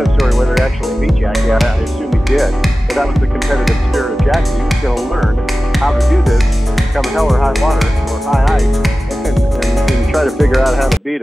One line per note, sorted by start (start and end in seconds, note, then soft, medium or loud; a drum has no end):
0.00 1.83 A3 medium
0.00 6.22 E4 medium
0.00 1.83 G#4 medium
0.00 1.83 C#5 medium
0.00 10.97 F#5 medium
0.05 0.47 F#1 loud
0.05 0.42 A3 medium
0.05 0.42 C#4 medium
0.05 0.42 E4 medium
0.05 0.42 G#4 medium
0.05 kick loud
0.20 finger snap medium
0.20 kick medium
0.31 open hi-hat loud
0.46 0.64 E1 loud
0.46 0.58 A3 medium
0.46 0.58 C#4 medium
0.46 0.58 E4 medium
0.46 0.58 G#4 medium
0.57 finger snap loud
0.57 kick loud
0.72 0.80 F#1 medium
0.83 1.20 A3 medium
0.83 1.20 C#4 medium
0.83 1.20 E4 medium
0.83 1.20 G#4 medium
0.83 1.33 B4 medium
0.83 open hi-hat medium
0.97 1.06 F#1 loud
1.09 kick loud
1.23 1.46 A3 medium
1.23 1.46 C#4 medium
1.23 1.46 E4 medium
1.23 1.46 G#4 medium
1.35 1.69 F#1 loud
1.35 1.44 C#5 medium
1.35 finger snap medium
1.35 open hi-hat loud
1.49 1.72 A3 loud
1.49 1.72 C#4 medium
1.49 1.72 E4 medium
1.49 1.72 G#4 loud
1.49 1.57 C#5 medium
1.61 finger snap loud
1.61 kick loud
1.75 1.83 C#2 medium
1.75 2.10 B3 medium
1.75 2.10 D4 medium
1.75 2.10 F#4 medium
1.75 2.10 G4 medium
1.87 6.22 G3 medium
1.87 6.22 B4 medium
1.87 6.22 D5 medium
1.87 open hi-hat medium
2.12 2.54 E1 loud
2.12 2.49 B3 medium
2.12 2.49 D4 medium
2.12 2.49 F#4 medium
2.12 2.49 G4 medium
2.12 kick loud
2.27 finger snap medium
2.38 open hi-hat loud
2.52 2.71 D1 loud
2.52 2.65 B3 medium
2.52 2.65 D4 medium
2.52 2.65 F#4 medium
2.52 2.65 G4 loud
2.64 finger snap loud
2.64 kick loud
2.78 2.87 E1 medium
2.90 3.27 B3 medium
2.90 3.27 D4 medium
2.90 3.27 F#4 medium
2.90 3.27 G4 medium
2.90 finger snap medium
2.90 open hi-hat medium
3.04 3.13 E1 loud
3.16 kick loud
3.30 3.53 B3 medium
3.30 3.53 D4 medium
3.30 3.53 F#4 medium
3.30 3.53 G4 medium
3.42 3.76 E1 loud
3.42 finger snap medium
3.42 open hi-hat loud
3.56 3.78 B3 medium
3.56 3.79 D4 medium
3.56 3.79 F#4 medium
3.56 3.79 G4 loud
3.67 finger snap loud
3.67 kick loud
3.82 3.90 B1 medium
3.82 4.17 B3 medium
3.82 4.17 D4 medium
3.82 4.17 F#4 medium
3.82 4.17 G4 medium
3.94 4.08 B4 loud
3.94 open hi-hat medium
4.19 4.61 E1 loud
4.19 4.56 B3 medium
4.19 4.56 D4 medium
4.19 4.56 F#4 medium
4.19 4.56 G4 medium
4.19 kick loud
4.34 finger snap medium
4.34 kick medium
4.45 open hi-hat loud
4.59 4.78 D1 loud
4.59 4.72 B3 medium
4.59 4.72 D4 medium
4.59 4.72 F#4 medium
4.59 4.72 G4 medium
4.71 finger snap loud
4.71 kick loud
4.85 4.94 E1 medium
4.97 5.34 B3 medium
4.97 5.34 D4 medium
4.97 5.34 F#4 medium
4.97 5.34 G4 medium
4.97 5.06 B4 medium
4.97 open hi-hat medium
5.11 5.20 E1 loud
5.11 5.19 B4 medium
5.23 kick loud
5.37 5.60 B3 medium
5.37 5.60 D4 medium
5.37 5.60 F#4 medium
5.37 5.60 G4 medium
5.49 5.83 E1 medium
5.49 finger snap medium
5.49 open hi-hat loud
5.63 5.85 B3 medium
5.63 5.85 D4 medium
5.63 5.85 F#4 medium
5.63 5.86 G4 medium
5.74 finger snap loud
5.74 kick loud
5.89 6.21 B1 medium
5.89 5.98 B3 medium
5.89 5.98 D4 medium
5.89 5.98 F#4 medium
5.89 5.98 G4 medium
5.89 6.26 D5 medium
6.00 6.23 B3 medium
6.00 6.23 D4 medium
6.00 6.24 F#4 medium
6.00 6.24 G4 medium
6.00 open hi-hat medium
6.26 6.68 F#1 loud
6.26 6.63 A3 medium
6.26 10.10 A3 medium
6.26 6.63 C#4 medium
6.26 10.97 E4 medium
6.26 6.63 E4 medium
6.26 6.61 A4 loud
6.26 6.63 A4 medium
6.26 10.10 C#5 medium
6.26 10.10 G#5 medium
6.26 kick loud
6.26 crash medium
6.26 shaker medium
6.40 finger snap medium
6.40 shaker soft
6.52 open hi-hat loud
6.66 6.84 E1 loud
6.66 6.79 A3 medium
6.66 6.79 C#4 medium
6.66 6.79 E4 medium
6.66 6.79 G#4 medium
6.66 shaker medium
6.78 finger snap loud
6.78 kick loud
6.78 shaker medium
6.92 7.01 F#1 medium
6.92 shaker soft
7.04 7.41 A3 medium
7.04 7.41 C#4 medium
7.04 7.41 E4 medium
7.04 7.50 G#4 loud
7.04 7.41 G#4 medium
7.04 finger snap medium
7.04 open hi-hat medium
7.18 7.27 F#1 loud
7.18 shaker medium
7.30 kick loud
7.30 shaker medium
7.44 7.66 A3 medium
7.44 7.66 C#4 medium
7.44 7.67 E4 medium
7.44 7.67 G#4 medium
7.44 shaker soft
7.56 7.89 F#1 loud
7.56 8.02 A4 loud
7.56 finger snap medium
7.56 open hi-hat loud
7.70 7.92 A3 medium
7.70 7.92 C#4 medium
7.70 7.92 E4 medium
7.70 7.92 G#4 loud
7.70 shaker medium
7.81 finger snap loud
7.81 kick loud
7.81 shaker medium
7.96 8.04 C#2 medium
7.96 8.30 A3 medium
7.96 8.30 C#4 medium
7.96 8.30 E4 medium
7.96 8.31 G#4 medium
7.96 shaker soft
8.07 8.42 A4 loud
8.07 open hi-hat loud
8.22 shaker medium
8.33 8.75 F#1 loud
8.33 8.70 A3 medium
8.33 8.70 C#4 medium
8.33 8.70 E4 medium
8.33 8.70 G#4 medium
8.33 kick loud
8.33 shaker medium
8.47 8.81 G#4 loud
8.47 finger snap medium
8.47 kick medium
8.47 shaker soft
8.59 open hi-hat loud
8.73 8.91 E1 loud
8.73 8.85 A3 medium
8.73 8.85 C#4 medium
8.73 8.86 E4 medium
8.73 8.86 G#4 loud
8.73 shaker medium
8.84 finger snap loud
8.84 kick loud
8.84 shaker medium
8.99 9.08 F#1 medium
8.99 shaker soft
9.11 9.47 A3 medium
9.11 9.47 C#4 medium
9.11 9.48 E4 medium
9.11 9.48 G#4 medium
9.11 open hi-hat loud
9.25 9.33 F#1 loud
9.25 9.70 C#5 loud
9.25 shaker medium
9.37 kick loud
9.37 shaker medium
9.51 9.73 A3 medium
9.51 9.73 C#4 medium
9.51 9.73 E4 medium
9.51 9.73 G#4 medium
9.51 shaker soft
9.62 9.96 F#1 loud
9.62 finger snap medium
9.62 open hi-hat loud
9.77 9.99 A3 loud
9.77 9.99 C#4 medium
9.77 9.99 E4 medium
9.77 9.99 G#4 loud
9.77 10.10 C#5 loud
9.77 shaker medium
9.88 finger snap loud
9.88 kick loud
9.88 shaker medium
10.03 10.11 C#2 medium
10.03 10.37 B3 medium
10.03 10.37 D4 medium
10.03 10.37 F#4 medium
10.03 10.37 G4 medium
10.03 shaker soft
10.14 10.97 G3 medium
10.14 10.97 B4 medium
10.14 10.97 D5 medium
10.14 open hi-hat loud
10.28 shaker medium
10.40 10.82 E1 loud
10.40 10.77 B3 medium
10.40 10.77 D4 medium
10.40 10.77 F#4 medium
10.40 10.77 G4 medium
10.40 10.75 B4 loud
10.40 kick loud
10.40 shaker medium
10.54 finger snap medium
10.54 shaker soft
10.66 open hi-hat loud
10.80 10.97 D1 loud
10.80 10.92 B3 medium
10.80 10.92 D4 medium
10.80 10.92 F#4 medium
10.80 10.92 G4 loud
10.80 shaker medium
10.92 finger snap loud
10.92 kick loud
10.92 shaker medium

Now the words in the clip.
of the story whether he actually beat Jackie. I, I assume he did, but that was the competitive spirit of Jackie. He was going to learn how to do this, come hell or high water or high ice, and and and try to figure out how to beat